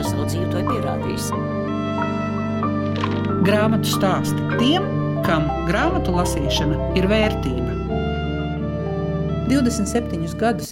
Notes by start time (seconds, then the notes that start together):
0.04 G1 G2 G3 A3 G4 D5 A#5
0.37 D4 D5
0.69 D3 C5 D6
1.01 D4 A#4
1.32 D3 D5 C6
1.66 D4 E5
1.97 D3 A#5
2.30 D4
2.63 G2 D5 D6
2.96 D3 A#4
3.29 D4 G4 E6
3.62 D3 A4
3.93 D4 A#4 D6
4.26 D3
4.59 D4 D5 C6
4.92 D3
5.24 C2 E3 G3 G4 E5 C6
5.57 E4
5.90 G2 C5
6.23 E4 A#5
6.56 G2 C5 A5
6.88 E4 D5
7.23 G2 E5 G5
7.57 E4 E5
7.91 D2 E3 A4 D5 F5
8.25 D4
8.60 A2 D5
8.94 D4
9.29 A2 E5
9.63 D4
9.97 A2 D5
10.32 D4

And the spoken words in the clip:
ar savu dzīvi to ir pierādījis. Grāmatu stāsti tiem, kam grāmatu lasīšana ir vērtība. 27 gadus